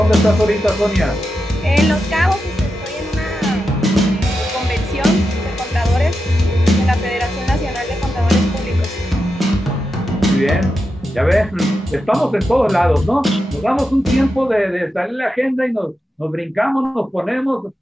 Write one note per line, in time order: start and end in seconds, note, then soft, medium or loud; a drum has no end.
0.00 0.21 E2 medium
0.13 snare loud
0.13 ride loud
0.26 0.37 E2 loud
0.39 0.51 B1 loud
0.39 ride medium
0.67 0.89 B1 loud
0.67 ride loud
0.95 1.17 A1 loud
0.95 kick loud
0.95 ride loud
1.23 ride medium
1.36 1.47 A1 medium
1.50 kick medium
1.50 ride medium
1.63 1.85 E2 medium
1.77 snare loud
1.77 ride loud
1.91 2.12 A1 loud
2.04 ride medium
2.18 2.29 E2 medium
2.32 ride medium
2.45 2.56 B1 medium
2.59 2.81 E1 loud
2.59 kick loud
2.59 ride medium
2.86 ride medium
3.00 3.21 E1 medium
3.13 kick medium
3.13 ride medium
3.27 3.49 E1 medium
3.42 snare medium
3.54 3.65 E1 medium
3.68 3.78 B1 loud
3.68 mid tom medium
3.83 snare medium
3.95 4.16 B1 loud
3.95 snare loud
4.22 4.44 D2 medium
4.22 kick loud
4.22 crash loud
4.22 splash medium
4.49 ride medium
4.63 4.74 D2 medium
4.77 kick medium
4.77 ride medium
4.91 5.12 A1 medium
5.04 snare loud
5.04 ride loud
5.18 5.39 D2 medium
5.31 ride medium
5.45 5.55 A1 medium
5.58 ride medium
5.71 5.82 D#2 medium
5.85 6.07 E2 loud
5.85 kick loud
5.85 ride loud
6.13 ride medium
6.26 6.48 E2 medium
6.39 kick medium
6.39 ride medium
6.53 6.75 E2 medium
6.66 snare loud
6.66 ride loud
6.81 6.92 E2 medium
6.93 7.05 B1 loud
6.93 ride medium
7.20 7.43 B1 loud
7.20 ride medium
7.48 7.70 A1 medium
7.48 kick loud
7.48 ride loud
7.75 ride medium
7.89 8.00 A1 medium
8.03 kick medium
8.03 ride medium
8.17 8.39 E2 medium
8.30 snare loud
8.30 ride loud
8.43 8.65 A1 medium
8.57 ride medium
8.70 8.82 E2 medium
8.84 ride medium
8.98 9.09 B1 medium
9.12 9.34 E1 loud
9.12 kick loud
9.12 high tom medium
9.40 snare medium
9.53 9.75 E1 medium
9.53 kick medium
9.66 mid tom medium
9.80 10.02 E1 loud
9.94 mid tom medium
10.08 10.19 E1 medium
10.08 mid tom medium
10.21 10.32 B1 medium
10.21 snare loud
10.49 10.71 B1 loud
10.49 floor tom loud
10.63 floor tom medium
10.76 10.99 C2 medium
10.76 kick medium
10.76 closed hi-hat medium
11.03 11.15 C3 medium
11.03 closed hi-hat soft
11.18 11.40 E2 medium
11.31 kick medium
11.31 closed hi-hat medium
11.59 snare medium
11.59 closed hi-hat medium
11.86 11.97 C2 medium
11.86 closed hi-hat soft
12.13 12.35 C3 medium
12.13 closed hi-hat medium
12.41 12.63 C2 loud
12.41 kick loud
12.41 closed hi-hat medium
12.67 12.79 C3 loud
12.67 closed hi-hat medium
12.81 13.04 E2 medium
12.96 kick medium
12.96 closed hi-hat medium
13.24 snare medium
13.24 closed hi-hat medium
13.51 13.62 C2 medium
13.51 closed hi-hat soft
13.77 14.00 C2 medium
13.77 closed hi-hat medium
14.06 14.32 D2 medium
14.06 kick medium
14.06 snare medium
14.06 ride bell medium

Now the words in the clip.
¿Dónde estás ahorita, Sonia? En Los Cabos, este, estoy en una eh, convención de contadores de la Federación Nacional de Contadores Públicos. Muy bien, ya ves, estamos en todos lados, ¿no? Nos damos un tiempo de, de salir la agenda y nos, nos brincamos, nos ponemos,